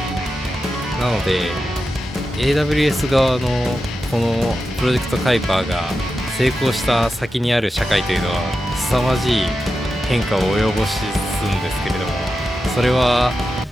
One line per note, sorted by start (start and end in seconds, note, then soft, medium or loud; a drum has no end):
0.00 0.09 F#3 loud
0.00 0.24 F#5 loud
0.07 0.17 F#1 medium
0.07 0.16 F#2 medium
0.07 0.17 C#3 medium
0.07 crash medium
0.17 0.26 F#1 medium
0.17 0.26 F#2 loud
0.17 0.25 C#3 loud
0.17 kick medium
0.26 0.44 D2 loud
0.26 0.45 D3 loud
0.26 0.45 A3 loud
0.26 0.46 D4 loud
0.26 kick loud
0.26 crash medium
0.45 0.54 F#1 loud
0.45 0.54 F#2 loud
0.45 0.53 C#3 loud
0.45 kick loud
0.45 crash medium
0.54 0.62 D2 loud
0.54 0.62 D3 medium
0.54 0.63 A3 loud
0.54 kick medium
0.62 0.81 C#2 loud
0.62 0.81 C#3 loud
0.62 0.82 G#3 loud
0.62 0.83 C#4 loud
0.62 snare loud
0.62 crash medium
0.75 0.84 C#6 loud
0.81 1.00 D2 medium
0.81 1.00 D3 loud
0.81 1.01 A3 loud
0.81 1.02 D4 loud
0.81 0.93 B5 medium
0.81 crash medium
0.92 1.02 A5 loud
0.92 kick medium
1.01 1.09 A1 loud
1.01 1.10 A2 loud
1.01 1.11 E3 loud
1.01 1.12 F#5 loud
1.01 kick medium
1.01 crash loud
1.09 1.19 B1 loud
1.09 1.20 B2 loud
1.09 1.20 F#3 loud
1.09 1.21 E5 loud
1.19 1.29 E2 loud
1.19 1.29 E3 medium
1.19 1.30 B3 loud
1.19 1.31 C#5 medium
1.19 kick medium
1.19 crash medium
1.30 1.37 D2 medium
1.30 1.38 D3 medium
1.30 1.39 A3 loud
1.30 1.38 B4 medium
1.30 kick medium
1.37 1.55 E2 medium
1.37 1.58 E3 medium
1.37 1.58 B3 loud
1.37 1.58 E4 loud
1.37 1.48 A4 loud
1.37 snare medium
1.50 1.59 F#4 loud
1.56 1.75 F#1 loud
1.56 1.77 F#2 medium
1.56 1.77 C#3 loud
1.56 1.77 F#3 loud
1.56 floor tom loud
1.61 1.78 F#4 loud
1.76 1.85 F#1 loud
1.76 1.86 F#2 loud
1.76 1.86 C#3 loud
1.76 kick loud
1.76 crash loud
1.76 crash medium
1.85 1.95 F#1 medium
1.85 1.96 F#2 medium
1.85 1.96 C#3 medium
1.95 2.04 B1 loud
1.95 2.05 B2 medium
1.95 2.05 F#3 loud
1.95 kick loud
1.95 crash medium
2.05 2.13 F#1 medium
2.05 2.14 F#2 medium
2.05 2.14 C#3 medium
2.14 2.23 F#1 medium
2.14 2.23 F#2 medium
2.14 2.24 C#3 medium
2.14 snare loud
2.14 crash medium
2.24 muted distorted electric guitar stroke medium
2.32 2.42 F#1 medium
2.32 2.43 F#2 medium
2.32 2.43 C#3 medium
2.32 crash medium
2.43 2.50 D2 medium
2.43 2.52 D3 medium
2.43 2.53 A3 medium
2.43 kick loud
2.51 2.60 F#1 medium
2.51 2.61 F#2 medium
2.51 2.61 C#3 medium
2.51 crash medium
2.61 2.70 F#1 medium
2.61 2.71 F#2 medium
2.61 2.71 C#3 medium
2.71 2.79 C#2 medium
2.71 2.80 C#3 medium
2.71 2.81 G#3 loud
2.71 kick loud
2.71 crash medium
2.79 2.88 F#1 loud
2.79 2.89 F#2 loud
2.79 2.89 C#3 loud
2.89 2.98 F#1 medium
2.89 2.99 F#2 medium
2.89 2.99 C#3 medium
2.89 snare loud
2.89 crash medium
2.99 3.08 B1 loud
2.99 3.08 B2 medium
2.99 3.09 F#3 medium
2.99 kick loud
3.08 3.17 F#1 medium
3.08 3.17 F#2 medium
3.08 3.18 C#3 medium
3.08 crash medium
3.18 3.27 F#1 medium
3.18 3.27 F#2 medium
3.18 3.28 C#3 loud
3.18 kick loud
3.27 3.36 F#1 medium
3.27 3.38 F#2 medium
3.27 3.38 C#3 medium
3.27 kick medium
3.27 crash medium
3.37 3.46 F#1 medium
3.37 3.48 F#2 medium
3.37 3.47 C#3 medium
3.46 3.64 B1 medium
3.46 3.65 B2 medium
3.46 3.66 F#3 loud
3.46 3.66 B3 loud
3.46 kick loud
3.46 crash medium
3.65 3.74 F#1 medium
3.65 3.75 F#2 medium
3.65 3.76 C#3 medium
3.65 snare loud
3.65 crash medium
3.75 3.83 F#1 medium
3.75 3.85 F#2 medium
3.75 3.85 C#3 medium
3.84 3.92 A1 medium
3.84 3.93 A2 medium
3.84 3.94 E3 loud
3.84 kick loud
3.84 crash medium
3.93 4.02 F#1 medium
3.93 4.03 F#2 medium
3.93 4.03 C#3 medium
4.03 4.11 F#1 medium
4.03 4.13 F#2 medium
4.03 4.13 C#3 medium
4.03 kick medium
4.03 crash medium
4.11 4.20 F#1 medium
4.11 4.22 F#2 medium
4.11 4.22 C#3 medium
4.21 4.30 F#1 medium
4.21 4.31 F#2 medium
4.21 4.32 C#3 medium
4.21 crash medium
4.30 4.39 F#1 medium
4.30 4.41 F#2 medium
4.30 4.41 C#3 medium
4.40 4.49 F#1 medium
4.40 4.51 F#2 medium
4.40 4.51 C#3 medium
4.40 snare loud
4.40 crash medium
4.50 4.58 E2 loud
4.50 4.59 E3 medium
4.50 4.60 B3 medium
4.50 kick loud
4.58 4.67 F#1 medium
4.58 4.69 F#2 medium
4.58 4.70 C#3 medium
4.58 crash medium
4.69 4.77 F#1 medium
4.69 4.79 F#2 medium
4.69 4.79 C#3 medium
4.78 4.85 D2 loud
4.78 4.88 D3 loud
4.78 4.88 A3 loud
4.78 kick loud
4.78 crash medium
4.86 4.95 D2 medium
4.86 4.98 D3 medium
4.86 4.98 A3 medium
4.97 5.05 F#2 loud
4.97 5.06 F#3 medium
4.97 5.06 C#4 loud
4.97 kick loud
4.97 crash medium
5.06 5.15 D2 medium
5.06 5.15 D3 medium
5.06 5.15 A3 medium
5.15 5.24 D2 medium
5.15 5.25 D3 medium
5.15 5.25 A3 medium
5.15 snare loud
5.15 crash medium
5.25 muted picked electric bass stroke soft
5.25 muted distorted electric guitar stroke medium
5.33 5.42 D2 medium
5.33 5.44 D3 medium
5.33 5.43 A3 medium
5.33 crash medium
5.44 5.51 A2 loud
5.44 5.52 A3 medium
5.44 5.53 E4 loud
5.44 kick loud
5.52 5.61 D2 medium
5.52 5.61 D3 medium
5.52 5.62 A3 medium
5.52 crash medium
5.61 5.70 D2 medium
5.61 5.72 D3 medium
5.61 5.71 A3 medium
5.72 5.80 A2 loud
5.72 5.81 A3 loud
5.72 5.81 E4 loud
5.72 kick loud
5.72 crash medium
5.81 5.90 D2 loud
5.81 5.90 D3 medium
5.81 5.90 A3 loud
5.90 5.99 D2 medium
5.90 6.00 D3 medium
5.90 6.01 A3 medium
5.90 snare loud
5.90 crash medium
5.99 6.08 F#2 medium
5.99 6.09 F#3 medium
5.99 6.09 C#4 loud
5.99 kick loud
6.09 6.17 D2 medium
6.09 6.18 D3 medium
6.09 6.19 A3 medium
6.09 crash medium
6.18 6.27 D2 medium
6.18 6.28 D3 medium
6.18 6.27 A3 loud
6.18 kick loud
6.28 6.45 A2 loud
6.28 6.45 A3 loud
6.28 6.47 E4 loud
6.28 6.47 A4 loud
6.28 kick medium
6.28 crash medium
6.46 6.55 D2 loud
6.46 6.55 D3 loud
6.46 6.54 A3 loud
6.46 kick loud
6.46 crash medium
6.55 6.65 A2 loud
6.55 6.63 A3 medium
6.55 6.64 E4 loud
6.64 6.83 A2 medium
6.64 6.82 A3 loud
6.64 6.82 E4 loud
6.64 6.83 A4 loud
6.64 snare loud
6.64 crash medium
6.83 7.02 A2 medium
6.83 7.02 A3 medium
6.83 7.02 E4 loud
6.83 7.02 A4 loud
6.83 kick loud
6.83 crash medium
7.03 kick loud
7.03 crash loud
7.77 8.10 G1 loud
7.77 8.70 G2 medium
7.77 8.71 D3 loud
7.77 7.96 G3 medium
7.77 8.70 G3 loud
7.77 7.98 D5 medium
7.77 kick loud
7.77 crash loud
7.77 china medium
7.97 8.50 B3 medium
7.97 8.50 G5 medium
7.97 kick medium
8.16 8.32 G1 medium
8.16 kick loud
8.16 snare loud
8.16 china medium
8.34 8.50 G1 medium
8.34 9.28 G2 medium
8.34 9.27 D3 medium
8.34 9.27 G3 medium
8.34 kick loud
8.53 8.69 G1 loud
8.53 8.80 D4 medium
8.53 8.81 B5 loud
8.53 kick loud
8.53 china medium
8.71 8.88 D2 medium
8.71 8.90 G2 medium
8.71 8.90 D3 medium
8.71 8.89 G3 medium
8.71 kick medium
8.82 9.09 C#4 medium
8.82 9.10 A5 medium
8.91 9.07 G1 medium
8.91 9.27 G2 medium
8.91 9.27 D3 medium
8.91 9.29 G3 medium
8.91 kick loud
8.91 snare loud
8.91 china medium
9.10 9.26 E2 medium
9.10 9.28 B3 medium
9.10 9.31 G5 medium
9.10 kick loud
9.28 9.61 D2 loud
9.28 10.20 D3 loud
9.28 9.66 A3 medium
9.28 10.21 A3 loud
9.28 10.19 D4 loud
9.28 9.67 E5 medium
9.28 kick loud
9.28 china medium
9.48 kick loud
9.66 9.82 D2 loud
9.66 10.01 F#3 medium
9.66 10.01 D5 medium
9.66 kick loud
9.66 snare loud
9.66 china medium
9.85 10.01 D2 medium
9.85 10.78 D3 medium
9.85 10.78 A3 medium
9.85 10.77 D4 loud
9.85 kick medium
10.03 10.19 D2 loud
10.03 10.21 F#3 medium
10.03 10.22 D5 loud
10.03 kick loud
10.03 china medium
10.20 10.38 A1 loud
10.20 10.38 D3 medium
10.20 10.39 A3 medium
10.20 10.39 D4 loud
10.20 10.41 E5 medium
10.20 kick medium
10.25 10.42 G3 medium
10.39 10.56 D2 loud
10.39 10.76 D3 medium
10.39 10.77 A3 medium
10.39 10.68 A3 medium
10.39 10.78 D4 loud
10.39 10.68 F#5 medium
10.39 kick loud
10.39 snare loud
10.39 china medium
10.59 10.75 F#1 medium
10.59 kick medium
10.76 11.10 G1 loud
10.76 11.70 G2 loud
10.76 11.71 D3 loud
10.76 11.70 G3 loud
10.76 10.97 B3 medium
10.76 10.96 G5 loud
10.76 kick loud
10.76 china medium
10.76 crash loud
10.97 11.50 B3 medium
10.97 11.55 G5 loud
10.97 kick loud
11.15 11.31 G1 medium
11.15 kick loud
11.15 snare loud
11.15 china medium
11.34 11.50 G1 medium
11.34 12.26 G2 medium
11.34 12.27 D3 medium
11.34 12.28 G3 medium
11.34 kick loud
11.52 11.69 G1 loud
11.52 11.79 D4 medium
11.52 11.83 A5 loud
11.52 kick loud
11.52 china medium
11.70 11.87 D2 medium
11.70 11.88 G2 medium
11.70 11.89 D3 medium
11.70 11.92 G3 medium
11.70 kick medium
11.82 12.07 B3 medium
11.82 12.09 G5 loud
11.89 12.06 G1 medium
11.89 12.25 G2 medium
11.89 12.27 D3 medium
11.89 12.28 G3 loud
11.89 kick loud
11.89 snare loud
11.89 china medium
12.09 12.27 F#1 medium
12.09 12.62 G3 medium
12.09 12.61 E5 loud
12.09 kick medium
12.25 12.59 E1 loud
12.25 13.19 E2 loud
12.25 13.20 B2 loud
12.25 13.19 E3 loud
12.25 kick loud
12.25 china medium
12.46 kick medium
12.65 12.81 E1 medium
12.65 12.83 B3 medium
12.65 12.87 F#5 loud
12.65 kick loud
12.65 snare loud
12.65 china medium
12.83 12.99 E1 medium
12.83 13.64 E2 medium
12.83 13.64 B2 medium
12.83 13.64 E3 medium
12.83 13.60 B3 medium
12.83 kick loud
12.87 13.60 G5 loud
13.02 13.18 E1 loud
13.02 kick loud
13.02 china medium
13.20 13.37 B1 medium
13.20 13.38 E2 medium
13.20 13.39 B2 medium
13.20 13.38 E3 medium
13.20 kick medium
13.39 13.56 E1 medium
13.39 13.64 E2 medium
13.39 13.64 B2 medium
13.39 13.64 E3 medium
13.39 kick loud
13.39 snare medium
13.58 13.64 A1 medium
13.58 floor tom loud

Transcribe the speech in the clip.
なので AWS 側のこのプロジェクトカイパーが 成功した先にある社会というのは凄まじい変化を及ぼすんですけれどもそれは